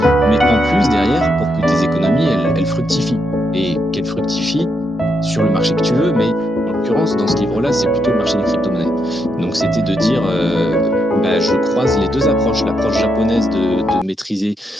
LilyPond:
\new Staff \with { instrumentName = "Grand piano" } { \time 6/8 \key a \major \tempo 4. = 52 << { b'16 d''16 fis''4 e''8 d''8 e''16 d''16 | cis''4. r4. | e''8 cis''16 b'16 a'16 cis''16 b'8. gis'16 a'16 fis'16 | gis'8 b'16 cis''16 d''16 e''16 d''4. |
e''8 d''8. b'16 cis''16 b'16 gis'16 a'16 b'8 | a'8 cis''8. d''16 e''4~ e''16 gis''16 | } \\ { d,8 <b d' fis'>8 <b d' fis'>8 e,8 <b d' gis'>8 <b d' gis'>8 | a,,8 <a cis' a'>8 <a cis' a'>8 <a cis' a'>8 <a cis' a'>8 <a cis' a'>8 | a,,8 <a cis' e'>8 <a cis' e'>8 <a cis' e'>8 <a cis' e'>8 <a cis' e'>8 | b,,8 <gis b e'>8 <gis b e'>8 <gis b e'>8 <gis b e'>8 <gis b e'>8 |
a,,8 <a cis' e'>8 <a cis' e'>8 <a cis' e'>8 <a cis' e'>8 <a cis' e'>8 | cis,8 <a cis' e'>8 <a cis' e'>8 <a cis' e'>8 <a cis' e'>8 <a cis' e'>8 | } >> }